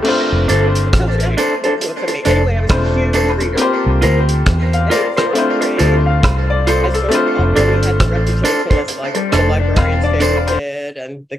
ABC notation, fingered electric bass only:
X:1
M:4/4
L:1/16
Q:"Swing 16ths" 1/4=68
K:F
V:1 name="Fingered electric bass" clef=bass
z F,,, G,,,2 A,,,2 z4 F,,,2 E,,,4 | z C,, D,,2 E,,2 z4 D,,2 C,,4 | z F,,, G,,,2 A,,,2 z4 F,,,2 E,,,4 |]